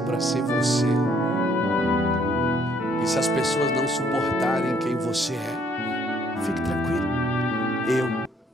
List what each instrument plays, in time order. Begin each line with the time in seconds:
Already playing: tuba A#2, flugelhorn C#4
0.05 euphonium E3
0.20 tuba B2
0.48 tuba B2, euphonium D3, flugelhorn D4, trumpet D5
0.77 trumpet B4
1.05 tuba A2, euphonium E3, flugelhorn C#4
1.33 euphonium F#3
1.62 tuba G2, euphonium G3, flugelhorn B3
1.76 tuba E2
2.20 tuba G2, euphonium E3, trumpet B4
2.35 tuba B2
2.80 tuba A2, euphonium E3, flugelhorn A3, trumpet A4
3.40 euphonium D3
4.00 tuba A2, euphonium C#3, flugelhorn E4, trumpet A4
4.31 euphonium F#3
4.60 euphonium E3
5.19 flugelhorn D4, trumpet F#4
5.78 tuba A2, flugelhorn C#4
6.07 flugelhorn D4
6.35 tuba G2, flugelhorn E4, trumpet G4
6.49 tuba E2
6.93 tuba G2, flugelhorn D4
7.08 tuba B2
7.51 tuba A2, flugelhorn C#4
7.82 flugelhorn A3
8.08 tuba A2, flugelhorn C#4